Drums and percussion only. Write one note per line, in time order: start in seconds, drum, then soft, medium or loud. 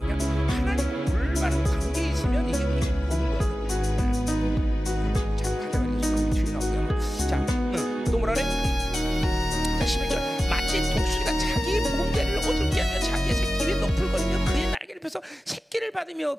0.20 shaker medium
0.48 kick loud
0.48 cross-stick medium
0.48 shaker medium
0.78 shaker medium
1.07 kick loud
1.07 shaker medium
1.36 shaker medium
1.51 shaker soft
1.66 kick loud
1.66 shaker medium
1.81 shaker medium
1.95 shaker medium
2.24 kick loud
2.54 shaker medium
2.82 kick loud
2.82 cross-stick medium
2.82 shaker medium
3.11 shaker medium
3.40 kick loud
3.40 shaker medium
3.69 shaker medium
3.84 shaker soft
3.99 kick loud
3.99 shaker medium
4.13 shaker medium
4.27 shaker medium
4.57 kick loud
4.86 shaker medium
5.15 kick loud
5.15 cross-stick medium
5.15 shaker medium
5.44 shaker medium
5.73 kick loud
5.73 shaker medium
6.03 shaker medium
6.17 shaker soft
6.32 kick loud
6.32 shaker medium
6.46 shaker medium
6.61 shaker medium
6.90 kick loud
7.19 shaker medium
7.48 kick loud
7.48 cross-stick medium
7.48 shaker medium
7.77 shaker medium
8.06 kick loud
8.06 shaker medium
8.35 shaker medium
8.50 shaker soft
8.65 kick loud
8.65 shaker medium
8.79 shaker medium
8.94 shaker medium
9.23 kick loud
9.51 shaker medium
9.81 kick loud
9.81 cross-stick medium
9.81 shaker medium
10.10 shaker medium
10.39 kick loud
10.39 shaker medium
10.68 shaker medium
10.83 shaker soft
10.98 kick loud
10.98 shaker medium
11.12 shaker soft
11.26 shaker medium
11.56 kick loud
11.84 shaker medium
12.14 kick loud
12.14 cross-stick medium
12.14 shaker medium
12.42 shaker medium
12.72 kick loud
12.72 shaker medium
13.01 shaker medium
13.16 shaker soft
13.31 kick loud
13.31 shaker medium
13.45 shaker medium
13.59 shaker medium
13.89 kick loud
14.18 shaker medium
14.47 kick loud
14.47 cross-stick medium
14.47 shaker medium